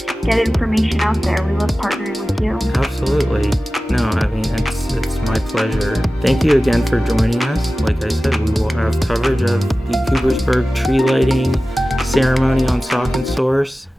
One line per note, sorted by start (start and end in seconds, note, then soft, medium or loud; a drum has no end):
0.00 0.53 D4 medium
0.00 0.54 D4 medium
0.00 0.53 F4 medium
0.00 2.34 G4 medium
0.00 1.29 A#4 medium
0.00 0.51 C5 medium
0.00 3.12 C5 medium
0.00 1.29 G5 medium
0.09 finger snap medium
0.09 clap loud
0.23 0.37 A#1 medium
0.23 closed hi-hat soft
0.32 open hi-hat medium
0.46 0.52 D2 medium
0.46 closed hi-hat medium
0.54 0.72 D#2 loud
0.54 4.95 D#3 medium
0.54 2.36 C4 medium
0.54 4.17 F4 medium
0.54 6.00 A#4 medium
0.54 kick loud
0.77 0.87 D#2 loud
0.77 open hi-hat loud
0.91 1.19 D#2 loud
0.91 finger snap soft
0.91 closed hi-hat medium
0.97 3.12 G4 medium
0.97 clap loud
1.14 closed hi-hat soft
1.23 1.76 D#2 medium
1.23 open hi-hat medium
1.37 4.96 F5 medium
1.37 finger snap medium
1.37 closed hi-hat medium
1.60 closed hi-hat soft
1.69 kick loud
1.69 open hi-hat loud
1.83 closed hi-hat medium
1.92 finger snap medium
1.92 clap loud
2.06 closed hi-hat soft
2.15 open hi-hat medium
2.29 2.35 G2 loud
2.29 closed hi-hat medium
2.38 2.55 C2 loud
2.38 4.19 D4 medium
2.38 4.19 D#4 medium
2.38 kick loud
2.61 2.71 C2 medium
2.61 open hi-hat loud
2.75 3.02 C2 loud
2.75 4.21 D5 medium
2.75 finger snap soft
2.75 kick loud
2.75 closed hi-hat medium
2.84 clap loud
2.97 8.62 A#4 medium
2.97 closed hi-hat medium
3.06 3.60 C2 medium
3.06 open hi-hat medium
3.20 finger snap medium
3.20 closed hi-hat medium
3.43 closed hi-hat soft
3.52 kick loud
3.52 open hi-hat loud
3.66 closed hi-hat medium
3.75 finger snap medium
3.75 clap loud
3.89 4.04 C2 medium
3.89 closed hi-hat soft
3.98 open hi-hat medium
4.12 4.18 F2 medium
4.12 closed hi-hat medium
4.21 4.39 F1 medium
4.21 9.66 C4 medium
4.21 6.02 D#4 medium
4.21 6.72 F4 medium
4.21 9.66 G4 medium
4.21 kick loud
4.44 4.54 F1 medium
4.44 open hi-hat loud
4.58 4.86 F1 loud
4.58 finger snap soft
4.58 closed hi-hat medium
4.67 clap loud
4.81 closed hi-hat medium
4.89 5.43 F1 medium
4.89 open hi-hat medium
5.03 6.04 D#5 medium
5.03 8.62 G5 medium
5.03 finger snap medium
5.03 closed hi-hat medium
5.26 closed hi-hat medium
5.35 kick loud
5.35 open hi-hat loud
5.49 closed hi-hat medium
5.58 finger snap medium
5.58 clap loud
5.72 5.87 F1 medium
5.72 closed hi-hat soft
5.81 open hi-hat medium
5.95 6.01 A#1 medium
5.95 closed hi-hat medium
6.04 6.22 A#1 loud
6.04 7.87 D4 medium
6.04 7.85 D4 medium
6.04 11.50 F4 medium
6.04 kick loud
6.27 6.37 A#1 medium
6.27 open hi-hat loud
6.41 6.69 A#1 loud
6.41 10.45 C5 medium
6.41 finger snap soft
6.41 kick loud
6.41 closed hi-hat medium
6.50 clap loud
6.64 closed hi-hat medium
6.73 7.26 A#1 medium
6.73 open hi-hat medium
6.87 finger snap medium
6.87 closed hi-hat medium
7.10 closed hi-hat medium
7.18 kick loud
7.18 open hi-hat loud
7.33 closed hi-hat medium
7.42 finger snap medium
7.42 clap loud
7.55 7.70 A#1 medium
7.55 closed hi-hat soft
7.64 open hi-hat medium
7.78 7.85 D2 medium
7.78 closed hi-hat medium
7.87 8.05 D#2 loud
7.87 12.28 D#3 medium
7.87 13.33 A#3 medium
7.87 kick loud
8.01 closed hi-hat soft
8.10 8.20 D#2 medium
8.10 open hi-hat loud
8.24 8.52 D#2 loud
8.24 finger snap soft
8.24 closed hi-hat medium
8.33 clap loud
8.44 10.45 G4 medium
8.44 closed hi-hat medium
8.55 9.01 D#2 loud
8.55 12.28 F5 medium
8.55 kick medium
8.55 open hi-hat medium
8.70 finger snap medium
8.70 closed hi-hat medium
8.93 closed hi-hat medium
9.02 9.40 A#1 medium
9.02 kick loud
9.02 open hi-hat loud
9.16 closed hi-hat medium
9.25 finger snap medium
9.25 clap loud
9.39 9.66 G2 loud
9.39 closed hi-hat soft
9.47 open hi-hat medium
9.61 closed hi-hat medium
9.70 9.88 C2 loud
9.70 11.52 D5 medium
9.70 kick loud
9.93 10.03 C2 medium
9.93 10.02 F5 medium
9.93 open hi-hat loud
10.07 10.35 C2 loud
10.07 13.38 A#4 medium
10.07 10.13 F5 medium
10.07 finger snap soft
10.07 kick loud
10.07 closed hi-hat medium
10.16 clap loud
10.30 10.38 A#3 medium
10.30 10.38 D4 medium
10.30 10.38 D#4 medium
10.30 10.38 F4 medium
10.30 10.38 C5 medium
10.30 closed hi-hat medium
10.39 10.92 C2 medium
10.39 open hi-hat loud
10.53 11.54 D5 medium
10.53 finger snap medium
10.53 closed hi-hat medium
10.76 closed hi-hat soft
10.85 10.96 G5 medium
10.85 kick loud
10.85 open hi-hat loud
10.99 11.53 A#3 medium
10.99 11.53 D4 medium
10.99 11.53 D#4 medium
10.99 11.53 F4 medium
10.99 11.53 C5 medium
10.99 11.11 A#5 medium
10.99 closed hi-hat medium
11.08 finger snap medium
11.08 clap loud
11.22 11.37 C2 medium
11.22 closed hi-hat soft
11.31 open hi-hat medium
11.31 high woodblock medium
11.45 11.51 F2 medium
11.45 closed hi-hat medium
11.54 11.71 F1 loud
11.54 13.35 C4 medium
11.54 13.38 F4 medium
11.54 13.38 G4 medium
11.54 kick loud
11.77 11.87 F1 loud
11.77 11.86 G5 medium
11.77 open hi-hat loud
11.90 12.18 F1 loud
11.90 11.96 G5 medium
11.90 finger snap soft
11.90 closed hi-hat medium
12.00 clap loud
12.13 12.22 A#3 medium
12.13 12.22 D#4 medium
12.13 12.22 F4 medium
12.13 12.22 G4 medium
12.13 12.22 C5 loud
12.13 closed hi-hat medium
12.13 high woodblock medium
12.22 12.76 F1 medium
12.22 open hi-hat loud
12.36 13.37 D#5 medium
12.36 13.38 G5 medium
12.36 finger snap medium
12.36 closed hi-hat medium
12.59 closed hi-hat soft
12.68 kick loud
12.68 open hi-hat loud
12.82 closed hi-hat medium
12.91 finger snap medium
12.91 clap loud
13.05 13.20 F1 medium
13.05 closed hi-hat soft
13.14 13.32 A#3 medium
13.14 13.32 D#4 medium
13.14 13.32 F4 medium
13.14 13.32 G4 medium
13.14 13.32 C5 medium
13.14 open hi-hat medium
13.14 high woodblock medium
13.28 13.34 A#1 medium
13.28 closed hi-hat medium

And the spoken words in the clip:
get information out there. We love partnering with you. Absolutely. No, I mean it's it's my pleasure. Thank you again for joining us. Like I said, we will have coverage of the Coopersburg tree lighting ceremony on Saucon Source.